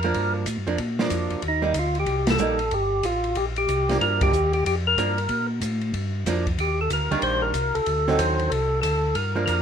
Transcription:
Already playing: tonewheel organ F2 A#4
0.03 hollow-body jazz guitar F3 A#3 D4, ride
0.14 tonewheel organ G2, kick, ride
0.46 tonewheel organ A2, kick, hi-hat pedal, ride
0.57 tonewheel organ G2
0.67 tonewheel organ F2, hollow-body jazz guitar F3 A#3 D4, ride
0.78 tonewheel organ A#2, kick, ride
0.99 hollow-body jazz guitar F3 A#3 D4, snare
1.10 tonewheel organ F2, kick, hi-hat pedal, ride
1.30 tonewheel organ F2, ride
1.42 tonewheel organ D#2, kick, ride
1.48 tonewheel organ D#4
1.62 hollow-body jazz guitar G3 A#3 D#4
1.74 tonewheel organ D2, kick, hi-hat pedal, ride
1.79 tonewheel organ F4
1.95 ride
1.99 tonewheel organ G4
2.06 tonewheel organ C2, kick, ride
2.27 tonewheel organ A4, snare, ride
2.38 tonewheel organ A#1, hollow-body jazz guitar G3 A#3 D#4, hi-hat pedal
2.59 ride
2.71 tonewheel organ G1 G4, kick, ride
3.03 tonewheel organ A1 F4, kick, hi-hat pedal, ride
3.24 ride
3.35 tonewheel organ A#1 G4, kick, ride
3.56 tonewheel organ G4, ride
3.68 tonewheel organ C2, kick, hi-hat pedal, ride
3.89 hollow-body jazz guitar F3 A#3 D4, snare, ride
4.01 tonewheel organ G2 A#4, kick, ride
4.21 tonewheel organ G4, kick, ride
4.32 tonewheel organ D#2, hi-hat pedal
4.53 tonewheel organ G4, ride
4.65 tonewheel organ F2 G4, kick, ride
4.87 tonewheel organ A#4
4.97 tonewheel organ G2, hollow-body jazz guitar F3 A#3 D4, kick, hi-hat pedal, ride
5.18 ride
5.29 tonewheel organ A#2, kick, ride
5.61 tonewheel organ A2, kick, hi-hat pedal, ride
5.81 ride
5.93 tonewheel organ G2, kick, ride
6.26 tonewheel organ F2, hollow-body jazz guitar F3 A#3 D4, kick, snare, hi-hat pedal, ride
6.47 kick, ride
6.58 tonewheel organ D#2 G4, kick, ride
6.81 tonewheel organ A4
6.90 tonewheel organ D2 A#4, kick, hi-hat pedal, ride
7.11 tonewheel organ D2, hollow-body jazz guitar D#3 G3 A#3 D4, ride
7.22 tonewheel organ A#1 C5, kick, ride
7.42 tonewheel organ A#4
7.54 tonewheel organ C2, kick, hi-hat pedal, ride
7.75 tonewheel organ C2 A4, ride
7.86 tonewheel organ D2, kick, ride
8.08 hollow-body jazz guitar D3 F#3 C4 D#4, snare
8.19 tonewheel organ D#2 C5, kick, hi-hat pedal, ride
8.39 ride
8.50 tonewheel organ C2 A4, kick, ride
8.82 tonewheel organ D2 A4, kick, hi-hat pedal, ride
9.15 tonewheel organ G2 A#4, kick, ride
9.36 hollow-body jazz guitar F3 A#3 D4
9.46 tonewheel organ F2 A#4, kick, hi-hat pedal, ride

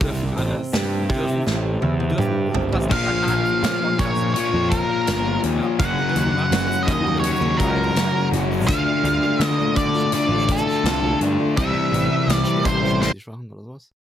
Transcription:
0.01 picked electric bass C2, steel-string acoustic guitar C3, kick, open hi-hat
0.37 picked electric bass A1, steel-string acoustic guitar C4, open hi-hat
0.73 picked electric bass G2, steel-string acoustic guitar G4, snare, open hi-hat
1.09 picked electric bass C3, steel-string acoustic guitar E4, kick, open hi-hat
1.46 picked electric bass A1, steel-string acoustic guitar C4, snare
1.82 picked electric bass E2, steel-string acoustic guitar E4, high tom
2.00 high tom
2.18 picked electric bass G2, steel-string acoustic guitar G4, mid tom
2.54 picked electric bass G1, steel-string acoustic guitar C4, floor tom
2.73 picked electric bass A1, floor tom
2.89 picked electric bass A#1, steel-string acoustic guitar A#2 F3 A#3 C#4 F4, lead electric guitar F5, kick, crash
3.25 picked electric bass A#1, steel-string acoustic guitar F3 A#3 C#4 F4, closed hi-hat
3.62 steel-string acoustic guitar A#2 F3 A#3 C#4 F4, picked electric bass A#2, snare, closed hi-hat
3.80 steel-string acoustic guitar A#3 C#4 F4
3.98 picked electric bass A#2, lead electric guitar C#5, muted steel-string acoustic guitar stroke, kick, closed hi-hat
4.16 steel-string acoustic guitar A#3 C#4 F4
4.34 overdriven electric guitar A#2 F3, lead electric guitar C#5, closed hi-hat
4.38 overdriven electric guitar A#3
4.53 picked electric bass F2, steel-string acoustic guitar A#3 C#4 F4
4.70 lead electric guitar A#4, kick, closed hi-hat
5.07 picked electric bass G1, steel-string acoustic guitar A#2 F3 A#3 C#4 F4, snare, closed hi-hat
5.24 steel-string acoustic guitar A#3 C#4 F4
5.42 picked electric bass D#2, steel-string acoustic guitar F3 A#3 C#4 F4, closed hi-hat
5.61 steel-string acoustic guitar A#3 C#4 F4
5.79 picked electric bass F#1, steel-string acoustic guitar F#2 C#3 F#3 A#3 C#4 F#4, lead electric guitar F#5, kick, closed hi-hat
6.15 picked electric bass D#2, steel-string acoustic guitar F#3 A#3 C#4 F#4, closed hi-hat
6.50 picked electric bass F#1, steel-string acoustic guitar F#2 C#3 F#3 A#3 C#4 F#4, snare, closed hi-hat
6.68 steel-string acoustic guitar F#3 A#3 C#4 F#4
6.83 lead electric guitar D#5
6.87 picked electric bass D#2, muted steel-string acoustic guitar stroke, kick, closed hi-hat
7.04 steel-string acoustic guitar F#3 A#3 C#4 F#4
7.20 overdriven electric guitar F#2, lead electric guitar C#5, closed hi-hat
7.25 overdriven electric guitar C#3 F#3
7.40 picked electric bass D#2, steel-string acoustic guitar F#3 A#3 C#4 F#4
7.57 picked electric bass C#2, lead electric guitar A#4, kick, closed hi-hat
7.94 steel-string acoustic guitar F#2 C#3 F#3 A#3 C#4 F#4, snare, closed hi-hat
8.13 steel-string acoustic guitar F#3 A#3 C#4 F#4
8.32 picked electric bass F#1, steel-string acoustic guitar F#3 A#3 C#4 F#4, closed hi-hat
8.50 steel-string acoustic guitar F#3 A#3 C#4 F#4
8.67 picked electric bass D2, steel-string acoustic guitar D3 A3 D4 F4, lead electric guitar F5, kick, closed hi-hat
9.03 picked electric bass D2, steel-string acoustic guitar D3 A3 D4 F4, closed hi-hat
9.39 picked electric bass D3, steel-string acoustic guitar D3 D4 F4, snare, closed hi-hat
9.45 lead electric guitar D#5
9.58 steel-string acoustic guitar A3 D4 F4
9.76 picked electric bass D3, lead electric guitar D5, muted steel-string acoustic guitar stroke, kick, closed hi-hat
9.94 steel-string acoustic guitar A3 D4 F4
10.12 overdriven electric guitar D3 A3 D4, lead electric guitar D5, closed hi-hat
10.28 picked electric bass A1, steel-string acoustic guitar D4 F4
10.33 steel-string acoustic guitar A3
10.49 lead electric guitar A4, kick, closed hi-hat
10.83 picked electric bass C2, steel-string acoustic guitar D3 A3 D4 F4, snare, closed hi-hat
11.02 steel-string acoustic guitar A3 D4 F4
11.20 picked electric bass G2, steel-string acoustic guitar D3 A3 D4 F4, closed hi-hat
11.38 steel-string acoustic guitar A3 D4 F4
11.56 picked electric bass C2, steel-string acoustic guitar C3 E3 G3 C4 E4, lead electric guitar E5, kick, closed hi-hat
11.92 picked electric bass A1, steel-string acoustic guitar E3 G3 C4, closed hi-hat
11.96 steel-string acoustic guitar E4
12.27 picked electric bass C2, steel-string acoustic guitar C3 E3 G3, snare, closed hi-hat
12.31 steel-string acoustic guitar C4 E4, lead electric guitar D5
12.48 steel-string acoustic guitar G3 C4 E4
12.65 picked electric bass A1, lead electric guitar C5, kick, closed hi-hat
12.83 steel-string acoustic guitar G3 C4 E4
13.01 overdriven electric guitar C3 G3 C4, lead electric guitar C5, snare

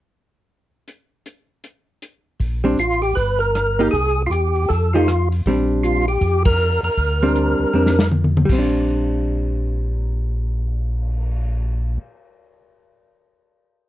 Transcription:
0.88 closed hi-hat
1.26 closed hi-hat
1.64 closed hi-hat
2.02 closed hi-hat
2.40 tonewheel organ A#1, kick, open hi-hat
2.64 hollow-body jazz guitar G3 C4 D4
2.78 tonewheel organ A1 F4, closed hi-hat
3.02 tonewheel organ G4, open hi-hat
3.15 tonewheel organ G1 B4, kick, open hi-hat
3.39 tonewheel organ A#4
3.55 cross-stick, closed hi-hat
3.79 hollow-body jazz guitar A#3 D#4 G4, open hi-hat
3.91 tonewheel organ C2 G#4, kick, open hi-hat
4.27 tonewheel organ E2 F4
4.31 tonewheel organ G4, closed hi-hat
4.56 open hi-hat
4.69 tonewheel organ F2 A4, kick, open hi-hat
4.93 hollow-body jazz guitar F3 A3 D#4 G4, tonewheel organ F4
5.08 cross-stick, closed hi-hat
5.32 open hi-hat
5.46 tonewheel organ A#1, hollow-body jazz guitar G3 C4 D4, kick, open hi-hat
5.83 tonewheel organ F4, closed hi-hat
6.08 tonewheel organ G4, open hi-hat
6.21 tonewheel organ F2, kick, open hi-hat
6.45 tonewheel organ A#4, kick, ride
6.83 tonewheel organ F2 A#4, open hi-hat
6.97 tonewheel organ D2, kick, open hi-hat
7.22 hollow-body jazz guitar G3 C4 D4
7.35 closed hi-hat
7.59 tonewheel organ D2
7.73 tonewheel organ F2, hollow-body jazz guitar G3 C4 D4
7.86 snare
7.99 snare
8.12 high tom
8.24 high tom
8.37 high tom
8.46 tonewheel organ A#1, hollow-body jazz guitar G3, kick
8.50 hollow-body jazz guitar C4, crash
8.58 hollow-body jazz guitar D4
8.74 cymbal swell

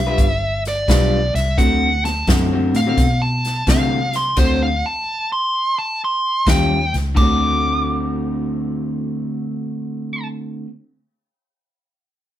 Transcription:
Already playing: fingered electric bass B1, lead electric guitar E5
0.07 clean electric guitar G3 D4 F4 B4
0.18 fingered electric bass G1, kick, closed hi-hat
0.65 lead electric guitar D5, snare, closed hi-hat
0.88 fingered electric bass B1, clean electric guitar G3 D4 F4 B4, kick, snare, closed hi-hat
1.34 fingered electric bass C2, lead electric guitar E5, snare, closed hi-hat
1.58 fingered electric bass D2, clean electric guitar D3 A3 C4 F#4, lead electric guitar F#5, kick, closed hi-hat
2.04 lead electric guitar A5, muted clean electric guitar stroke, snare, closed hi-hat
2.27 fingered electric bass F#2, clean electric guitar D3 A3 C4 F#4, kick, snare, closed hi-hat
2.52 clean electric guitar D3 A3 C4 F#4
2.74 fingered electric bass A2, lead electric guitar F5, snare, closed hi-hat
2.87 clean electric guitar D3 A3 C4 F#4
2.98 fingered electric bass B2, kick, snare, closed hi-hat
3.22 lead electric guitar A5
3.45 snare, closed hi-hat
3.67 fingered electric bass C3, clean electric guitar D3 A3 C4 F#4, lead electric guitar F5, kick, snare, closed hi-hat
4.13 lead electric guitar C6, snare, closed hi-hat
4.37 fingered electric bass D2, clean electric guitar D3 A3 C4 F#4, lead electric guitar C5, kick, snare, closed hi-hat, crash
4.63 lead electric guitar F5
4.86 lead electric guitar A5
5.32 lead electric guitar C6
5.78 lead electric guitar A5
6.04 lead electric guitar C6
6.46 fingered electric bass D#2, clean electric guitar D#3 G3 C#4 F4, lead electric guitar G5, kick, snare, closed hi-hat
6.94 fingered electric bass C#2, snare, closed hi-hat
7.15 fingered electric bass D2, clean electric guitar D3 A3 C4, lead electric guitar D6, kick, crash
7.19 clean electric guitar F#4

